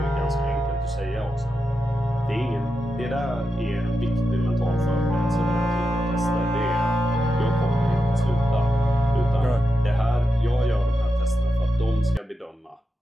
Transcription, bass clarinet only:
X:1
M:4/4
L:1/16
Q:1/4=59
K:Bbm
V:1 name="Bass clarinet" clef=bass
D,3 z D,8- D,2 z2 | z2 E,2 F,4 F,4 E,2 D,2 | D,8 z8 |]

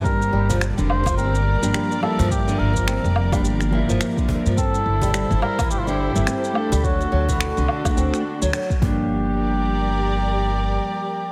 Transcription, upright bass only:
X:1
M:4/4
L:1/16
Q:"Swing 16ths" 1/4=106
K:Gdor
V:1 name="Upright bass" clef=bass
G,,2 G,,,3 F,,,3 G,,,3 G,,, z3 G,,- | G,,2 G,,,3 F,,,3 G,,,3 G,,, z3 G,,- | G,,2 G,,,3 G,,, z2 G,,,3 G,,, z3 D,,- | D,,2 D,,3 C,, z2 D,, z2 D,, z2 G,,,2- |
G,,,12 z4 |]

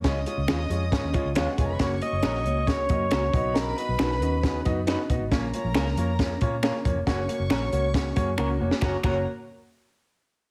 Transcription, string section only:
X:1
M:4/4
L:1/8
Q:1/4=137
K:F#
V:1 name="String section"
[dd']6 (3[Dd]/2 [Ee]/2 [Ff]/2 (3[Gg]/2 [Aa]/2 [Bb]/2 | [cc']6 z [Bb]- | [Bb]6- [Bb] z | [Aa]6- [Aa] z |
[cc']6- [cc'] z | [Fca] [Fca] z6 |]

